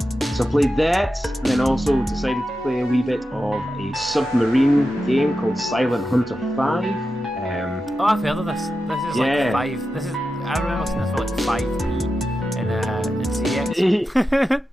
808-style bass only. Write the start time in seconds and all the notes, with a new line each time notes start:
0.00 B1
0.21 B2
0.31 B1
0.52 B2
0.62 E1
0.93 E2
1.04 E1
1.24 E1
1.45 B2
1.55 E1
1.66 E1
1.86 E1
2.07 E1
10.55 F#1
10.86 G#1
10.97 F#2
11.18 F#1
11.38 A1
11.49 F#1
11.59 F#1
11.80 C#2
12.00 B1
12.62 F#2
13.24 B1
13.45 B2
13.55 B1